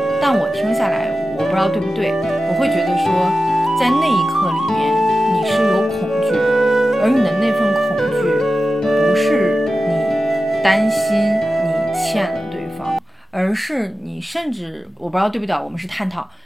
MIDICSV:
0, 0, Header, 1, 3, 480
1, 0, Start_track
1, 0, Tempo, 846262
1, 1742, Time_signature, 4, 2, 24, 8
1, 1743, Tempo, 810811
1, 3183, Tempo, 827586
1, 5103, Tempo, 864553
1, 6543, Tempo, 958466
1, 7333, End_track
2, 0, Start_track
2, 0, Title_t, "Flute"
2, 0, Program_c, 0, 73
2, 0, Note_on_c, 0, 73, 52
2, 192, Note_on_c, 0, 74, 51
2, 200, Note_off_c, 0, 73, 0
2, 304, Note_on_c, 0, 76, 59
2, 313, Note_off_c, 0, 74, 0
2, 775, Note_off_c, 0, 76, 0
2, 779, Note_on_c, 0, 73, 59
2, 826, Note_on_c, 0, 74, 49
2, 834, Note_off_c, 0, 73, 0
2, 866, Note_on_c, 0, 73, 58
2, 874, Note_off_c, 0, 74, 0
2, 1000, Note_off_c, 0, 73, 0
2, 1151, Note_on_c, 0, 74, 60
2, 1262, Note_on_c, 0, 76, 62
2, 1271, Note_off_c, 0, 74, 0
2, 1302, Note_on_c, 0, 74, 55
2, 1311, Note_off_c, 0, 76, 0
2, 1351, Note_on_c, 0, 76, 66
2, 1360, Note_off_c, 0, 74, 0
2, 1628, Note_on_c, 0, 79, 64
2, 1636, Note_off_c, 0, 76, 0
2, 1734, Note_on_c, 0, 81, 74
2, 1743, Note_off_c, 0, 79, 0
2, 2094, Note_on_c, 0, 83, 69
2, 2103, Note_off_c, 0, 81, 0
2, 2221, Note_on_c, 0, 85, 75
2, 2230, Note_off_c, 0, 83, 0
2, 2497, Note_on_c, 0, 86, 66
2, 2506, Note_off_c, 0, 85, 0
2, 2554, Note_on_c, 0, 85, 66
2, 2563, Note_off_c, 0, 86, 0
2, 2597, Note_on_c, 0, 83, 63
2, 2606, Note_off_c, 0, 85, 0
2, 2642, Note_on_c, 0, 85, 66
2, 2651, Note_off_c, 0, 83, 0
2, 2699, Note_on_c, 0, 81, 79
2, 2708, Note_off_c, 0, 85, 0
2, 3137, Note_on_c, 0, 76, 58
2, 3146, Note_off_c, 0, 81, 0
2, 3171, Note_on_c, 0, 74, 77
2, 3180, Note_off_c, 0, 76, 0
2, 3385, Note_off_c, 0, 74, 0
2, 3521, Note_on_c, 0, 73, 72
2, 3641, Note_on_c, 0, 71, 80
2, 3650, Note_off_c, 0, 73, 0
2, 4010, Note_on_c, 0, 73, 69
2, 4019, Note_off_c, 0, 71, 0
2, 4132, Note_on_c, 0, 74, 70
2, 4141, Note_off_c, 0, 73, 0
2, 4625, Note_on_c, 0, 71, 64
2, 4633, Note_off_c, 0, 74, 0
2, 4677, Note_on_c, 0, 73, 44
2, 4686, Note_off_c, 0, 71, 0
2, 4696, Note_on_c, 0, 71, 63
2, 4705, Note_off_c, 0, 73, 0
2, 4761, Note_on_c, 0, 69, 45
2, 4770, Note_off_c, 0, 71, 0
2, 4775, Note_on_c, 0, 71, 65
2, 4784, Note_off_c, 0, 69, 0
2, 4868, Note_on_c, 0, 73, 63
2, 4877, Note_off_c, 0, 71, 0
2, 5107, Note_off_c, 0, 73, 0
2, 5110, Note_on_c, 0, 74, 69
2, 5325, Note_off_c, 0, 74, 0
2, 5338, Note_on_c, 0, 74, 59
2, 5578, Note_on_c, 0, 76, 62
2, 5586, Note_off_c, 0, 74, 0
2, 6809, Note_on_c, 0, 78, 47
2, 6817, Note_off_c, 0, 76, 0
2, 6866, Note_on_c, 0, 76, 43
2, 6873, Note_off_c, 0, 78, 0
2, 6916, Note_on_c, 0, 74, 45
2, 6924, Note_off_c, 0, 76, 0
2, 6964, Note_on_c, 0, 76, 44
2, 6972, Note_off_c, 0, 74, 0
2, 7019, Note_off_c, 0, 76, 0
2, 7257, Note_on_c, 0, 79, 52
2, 7333, Note_off_c, 0, 79, 0
2, 7333, End_track
3, 0, Start_track
3, 0, Title_t, "Steel-string acoustic guitar"
3, 0, Program_c, 1, 25
3, 0, Note_on_c, 1, 40, 47
3, 0, Note_on_c, 1, 50, 42
3, 0, Note_on_c, 1, 67, 40
3, 53, Note_on_c, 1, 62, 38
3, 303, Note_off_c, 1, 67, 0
3, 305, Note_on_c, 1, 67, 41
3, 536, Note_off_c, 1, 62, 0
3, 543, Note_on_c, 1, 62, 39
3, 770, Note_off_c, 1, 50, 0
3, 791, Note_on_c, 1, 52, 46
3, 1028, Note_off_c, 1, 67, 0
3, 1030, Note_on_c, 1, 67, 48
3, 1267, Note_on_c, 1, 59, 42
3, 1495, Note_off_c, 1, 62, 0
3, 1502, Note_on_c, 1, 62, 41
3, 1728, Note_off_c, 1, 52, 0
3, 1730, Note_on_c, 1, 52, 56
3, 1734, Note_off_c, 1, 67, 0
3, 1736, Note_on_c, 1, 67, 50
3, 1739, Note_off_c, 1, 40, 0
3, 1788, Note_off_c, 1, 62, 0
3, 1789, Note_off_c, 1, 59, 0
3, 1981, Note_on_c, 1, 61, 44
3, 2215, Note_off_c, 1, 67, 0
3, 2223, Note_on_c, 1, 67, 47
3, 2696, Note_on_c, 1, 57, 58
3, 2929, Note_off_c, 1, 67, 0
3, 2936, Note_on_c, 1, 67, 51
3, 2954, Note_off_c, 1, 61, 0
3, 3180, Note_off_c, 1, 57, 0
3, 3182, Note_on_c, 1, 57, 50
3, 3415, Note_on_c, 1, 61, 49
3, 3655, Note_off_c, 1, 52, 0
3, 3658, Note_off_c, 1, 67, 0
3, 3663, Note_on_c, 1, 38, 68
3, 3667, Note_on_c, 1, 66, 58
3, 4136, Note_off_c, 1, 66, 0
3, 4143, Note_on_c, 1, 66, 50
3, 4617, Note_on_c, 1, 50, 55
3, 4634, Note_off_c, 1, 61, 0
3, 4852, Note_off_c, 1, 66, 0
3, 4859, Note_on_c, 1, 66, 47
3, 5104, Note_off_c, 1, 57, 0
3, 5106, Note_on_c, 1, 57, 44
3, 5571, Note_off_c, 1, 38, 0
3, 5573, Note_on_c, 1, 40, 55
3, 5576, Note_off_c, 1, 66, 0
3, 5579, Note_on_c, 1, 67, 44
3, 5627, Note_off_c, 1, 57, 0
3, 5818, Note_on_c, 1, 62, 41
3, 6050, Note_off_c, 1, 67, 0
3, 6057, Note_on_c, 1, 67, 41
3, 6295, Note_off_c, 1, 62, 0
3, 6298, Note_on_c, 1, 62, 37
3, 6543, Note_off_c, 1, 50, 0
3, 6545, Note_on_c, 1, 52, 42
3, 6768, Note_off_c, 1, 67, 0
3, 6774, Note_on_c, 1, 67, 40
3, 7016, Note_on_c, 1, 59, 36
3, 7260, Note_off_c, 1, 62, 0
3, 7262, Note_on_c, 1, 62, 33
3, 7333, Note_off_c, 1, 40, 0
3, 7333, Note_off_c, 1, 52, 0
3, 7333, Note_off_c, 1, 59, 0
3, 7333, Note_off_c, 1, 62, 0
3, 7333, Note_off_c, 1, 67, 0
3, 7333, End_track
0, 0, End_of_file